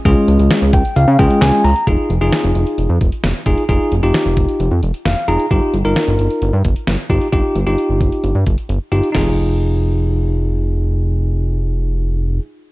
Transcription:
<<
  \new Staff \with { instrumentName = "Tine electric piano" } { \time 4/4 \key f \minor \tempo 4 = 132 << { r4. g''8 f''8 g''8 aes''8 bes''8 | r1 | r2. f''8 bes''8 | r1 |
r1 | r1 | r1 | } \\ { <aes des' f' aes'>4. r4 <aes des' f' aes'>4 r8 | <ees' f' aes'>8 r16 <ees' f' aes'>4. r4 r16 <ees' f' aes'>16 r16 | <ees' f' aes'>8 r16 <ees' f' g'>4. r4 r16 <ees' f' aes'>16 r16 | <ees' f' g'>8 r16 <ees' f' bes'>4. r4 r16 <ees' f' g'>16 r16 |
<ees' f' g'>8 r16 <ees' f' g'>4. r4 r16 <ees' f' g'>16 r16 | <ees' f' aes'>1~ | <ees' f' aes'>1 | } >> }
  \new Staff \with { instrumentName = "Analog synth bass" } { \clef bass \time 4/4 \key f \minor des,16 r16 des,16 des,16 r16 des,16 des,16 r16 des,16 des16 des,16 r16 des,16 r16 des,16 r16 | f,,16 r16 f,,16 f,,16 r16 f,,16 f,,16 r16 f,,16 f,16 f,,16 r16 f,,16 r16 f,,16 r16 | f,,16 r16 f,,16 f,,16 r16 f,,16 f,,16 r16 f,,16 f,16 f,,16 r16 f,,16 r16 f,,16 r16 | g,,16 r16 g,,16 g,,16 r16 g,,16 g,,16 r16 g,,16 g,16 g,,16 r16 g,,16 r16 g,,16 r16 |
g,,16 r16 g,,16 g,,16 r16 g,,16 g,,16 r16 g,,16 g,16 g,,16 r16 g,,16 r16 g,,16 r16 | f,,1~ | f,,1 | }
  \new DrumStaff \with { instrumentName = "Drums" } \drummode { \time 4/4 <hh bd>8 hh16 hh16 <hh sn>8 <hh bd>16 hh16 hh8 <hh bd>16 hh16 <hc hh sn>8 hho16 hh16 | <hh bd>8 hh16 hh16 <hh sn>8 hh16 hh16 hh8 <hh bd>16 hh16 <hh sn>8 <hh bd>16 hh16 | <hh bd>8 hh16 hh16 <hh sn>8 <hh bd>16 hh16 hh8 hh16 hh16 <hh sn>8 hh16 hh16 | <hh bd>8 hh16 hh16 <hh sn>8 hh16 hh16 hh8 <hh bd>16 hh16 <hh sn>8 <hh bd>16 hh16 |
<hh bd>8 hh16 hh16 hh8 <hh bd>16 hh16 hh8 <hh bd>16 hh16 hh8 hh16 hh16 | <cymc sn tomfh>4 r4 r4 r4 | r4 r4 r4 r4 | }
>>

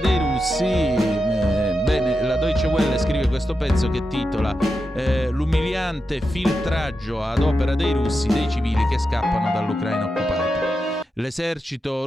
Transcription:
<<
  \new Staff \with { instrumentName = "Lead electric guitar" } { \time 4/4 \key ges \lydian \tempo 4 = 65 ges''8 ees''8 ees''4 ees''4. r8 | r1 | r2. <ees' ees''>4 | }
  \new Staff \with { instrumentName = "Upright piano" } { \time 4/4 \key ges \lydian << { r1 | r1 | r4. bes''8 aes''16 f''8 ees''16 ees''16 des''16 c''8 | } \\ { ees8 bes8 bes'4 ges'4 bes'4 | ges8 des'8 des''4 bes'4 des''4 | des8 aes8 f'4 f8 c'8 c''4 | } >> }
  \new Staff \with { instrumentName = "Sub bass" } { \clef bass \time 4/4 \key ges \lydian ees,,4 ees,,4. bes,,4. | ges,,8. ges,,8. des,8 ges,,4 ges,,4 | des,4 des,4 r2 | }
  \new DrumStaff \with { instrumentName = "Drums" } \drummode { \time 4/4 <bd tomfh>8. tomfh16 sn8 tomfh8 bd8. tomfh16 sn16 tomfh16 bd8 | <bd tomfh>8. tomfh16 sn8 tomfh8 bd8. tomfh16 sn16 tomfh8. | <bd tomfh>8. tomfh16 sn8 tomfh8 r4 r4 | }
>>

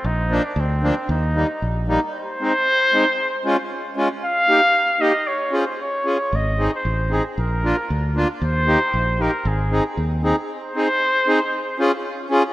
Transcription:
<<
  \new Staff \with { instrumentName = "Trumpet" } { \time 2/4 \key ees \major \tempo 4 = 115 ees'8. d'16 c'4 | ees'4. r8 | \key aes \major c''2~ | c''4. r8 |
f''4. ees''8 | des''8 c''8 des''4 | ees''8. c''8. aes'8 | bes'4. r8 |
c''4. bes'8 | aes'4 r4 | c''2~ | c''4. r8 | }
  \new Staff \with { instrumentName = "Accordion" } { \time 2/4 \key ees \major r8 <f bes d'>8 r8 <f bes d'>8 | r8 <g bes ees'>8 r8 <g bes ees'>8 | \key aes \major r8 <aes c' ees'>8 r8 <aes c' ees'>8 | r8 <aes des' f'>8 r8 <aes des' f'>8 |
r8 <bes ees' g'>8 r8 <bes ees' g'>8 | r8 <des' f' aes'>8 r8 <des' f' aes'>8 | r8 <c' ees' aes'>8 r8 <c' ees' aes'>8 | r8 <bes d' f'>8 r8 <bes d' f'>8 |
r8 <bes ees' g'>8 r8 <bes ees' g'>8 | r8 <c' ees' aes'>8 r8 <c' ees' aes'>8 | r8 <c' ees' aes'>8 r8 <c' ees' aes'>8 | r8 <des' f' aes'>8 r8 <des' f' aes'>8 | }
  \new Staff \with { instrumentName = "Fingered electric bass" } { \clef bass \time 2/4 \key ees \major bes,,4 d,4 | ees,4 bes,,4 | \key aes \major r2 | r2 |
r2 | r2 | aes,,4 a,,4 | bes,,4 d,4 |
ees,4 bes,,4 | aes,,4 ees,4 | r2 | r2 | }
>>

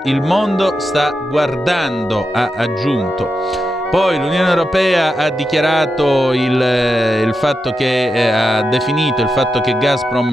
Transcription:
<<
  \new Staff \with { instrumentName = "Flute" } { \time 6/8 \key ges \major \tempo 4. = 47 d'''8 d'''4 ees'''8 ees'''4 | des'''8 des'''4. des'''4 | r8 f'''4 des'''8 des'''4 | r8 b''4. b''4 | }
  \new Staff \with { instrumentName = "Oboe" } { \time 6/8 \key ges \major aes''8 aes''4 bes''8 bes''4 | bes''8 bes''4. bes''4 | r8 aes''4 ges''8 ges''4 | r8 fis''4. fis''4 | }
  \new Staff \with { instrumentName = "Clarinet" } { \time 6/8 \key ges \major aes'2 r8 ees''8 | des''8 f''4 ges''8 des''4 | ces''2 r8 des''16 f''16 | dis''4 aes''4. fis''8 | }
  \new Staff \with { instrumentName = "French horn" } { \time 6/8 \key ges \major d'8 d'4 ges'8 ges'4 | ges'8 ges'4. ges'4 | r8 f'4 ges'8 ges'4 | r8 fis'4. fis'4 | }
  \new Staff \with { instrumentName = "Bassoon" } { \clef bass \time 6/8 \key ges \major f,4. ges,4. | ges,4. ges,4. | aes,4. bes,4. | b,4. b,4. | }
>>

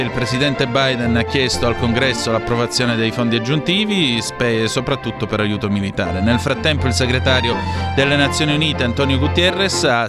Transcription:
<<
  \new Staff \with { instrumentName = "Violin section" } { \time 4/4 \key f \major \tempo 4 = 122 e''4 f''8 e''8 f''8 a''8 \tuplet 3/2 { g''4 f''8 } | d''8 f''8 e''8 d''8 e''8 d''8 c''8 bes'8 | a'4 g'2 r4 | f''8 a''8 g''8 f''8 g''8 bes''8 a''8 g''8 |
f''4 c''2~ c''8 r8 | }
  \new Staff \with { instrumentName = "Violin section" } { \time 4/4 \key f \major << { bes'2 a'2~ | a'2 g'2 | f'2 e'4. r8 | <f' a'>8 <f' a'>8 <f' a'>8 <f' a'>8 <e' bes'>8 <e' bes'>8 <e' bes'>8 <e' bes'>8 |
<f' a'>8 <f' a'>8 <f' a'>8 <f' a'>8 <f' a'>8 <f' a'>8 <f' a'>8 <f' a'>8 | } \\ { g16 c'16 bes16 g16 c'16 bes16 g16 c'16 a16 c'16 a16 a16 c'16 a16 a16 c'16 | g16 d'16 bes16 g16 d'16 bes16 g16 d'16 g16 d'16 bes16 g16 d'16 bes16 g16 d'16 | g16 c'16 g16 g16 c'16 g16 g16 c'16 g16 c'16 g16 g16 c'16 g16 g16 c'16 | r1 |
r1 | } >> }
  \new Staff \with { instrumentName = "Viola section" } { \time 4/4 \key f \major c''4 bes'4 a'4 f'4~ | f'2 g'4 g'4 | c''2.~ c''8 r8 | <a c'>8 <a c'>8 <a c'>8 <a c'>8 <g c'>8 <g c'>8 <g c'>8 <g c'>8 |
<f c'>8 <f c'>8 <f c'>8 <f c'>8 <f c'>8 <f c'>8 <f c'>8 <f c'>8 | }
  \new Staff \with { instrumentName = "Cello section" } { \clef bass \time 4/4 \key f \major c16 c16 c16 c16 c16 c16 c16 c16 f,16 f,16 f,16 f,16 f,16 f,16 f,16 f,16 | bes,16 bes,16 bes,16 bes,16 bes,16 bes,16 bes,16 bes,16 bes,16 bes,16 bes,16 bes,16 bes,16 bes,16 bes,16 bes,16 | c16 c16 c16 c16 c16 c16 c16 c16 c16 c16 c16 c16 c16 c16 c16 c16 | f,4 f,4 f,4 f,4 |
f,4 f,4 f,4 f,4 | }
  \new Staff \with { instrumentName = "Double bass section" } { \clef bass \time 4/4 \key f \major c,16 r16 c,16 r16 c,16 r16 c,16 r16 f,,16 r16 f,,16 r16 f,,16 r16 f,,16 r16 | bes,,16 r16 bes,,16 r16 bes,,16 r16 bes,,16 r16 bes,,16 r16 bes,,16 r16 bes,,16 r16 bes,,16 r16 | c,16 r16 c,16 r16 c,16 r16 c,16 r16 c,16 r16 c,16 r16 c,16 r16 c,16 r16 | f,,4 f,,4 f,,4 f,,4 |
f,,4 f,,4 f,,4 f,,4 | }
>>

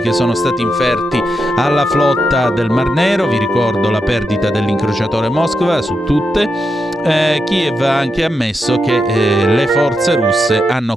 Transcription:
<<
  \new Staff \with { instrumentName = "Flute" } { \time 4/4 \key bes \major \tempo 4 = 113 a''8 c'''8 d'''4 c'''4 ees'''4 | f'''8 d'''8 c'''8 bes''8 b''4. r8 | ees''8 g''8 a''8 bes''8 c'''8 g''8 a''8 a''8 | a''4 bes''2 r4 |
f''4 g''4 f''2 | }
  \new Staff \with { instrumentName = "Oboe" } { \time 4/4 \key bes \major c''8 c''8 c''8 c''8 a'8 a'8 a'8 a'8 | bes'8 bes'8 bes'8 bes'8 d''8 d''8 d''8 d''8 | c''2 c''4 c''4 | d''4 d''2~ d''8 r8 |
d'8 f'8 g'8 a'8 bes'8 c''8 d''8 a'8 | }
  \new Staff \with { instrumentName = "Clarinet" } { \time 4/4 \key bes \major f'8 f'8 f'8 f'8 f'8 f'8 f'8 f'8 | f'8 f'8 f'8 f'8 f'8 f'8 f'8 f'8 | ees'2 ees'4 ees'4 | d'4 d'2~ d'8 r8 |
d'8 f'8 g'8 a'8 bes'8 c''8 d''8 a'8 | }
  \new Staff \with { instrumentName = "French horn" } { \clef bass \time 4/4 \key bes \major f8 f8 f8 f8 f8 f8 f8 f8 | f8 f8 f8 f8 g8 g8 g8 g8 | g2 g4 f4 | f4 f2~ f8 r8 |
f'2 f'4 f'4 | }
  \new Staff \with { instrumentName = "Bassoon" } { \clef bass \time 4/4 \key bes \major f,8 f,8 f,8 f,8 ees,8 ees,8 ees,8 ees,8 | d,8 d,8 d,8 d,8 g,8 g,8 g,8 g,8 | c,4 d,4 ees,4 f,4 | bes,2.~ bes,8 r8 |
bes,1 | }
>>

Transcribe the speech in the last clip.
che sono stati inferti alla flotta del Mar Nero. Vi ricordo la perdita dell'incrociatore Torre Mosca su tutte. Eh, Kiev ha anche ammesso che eh, le forze russe hanno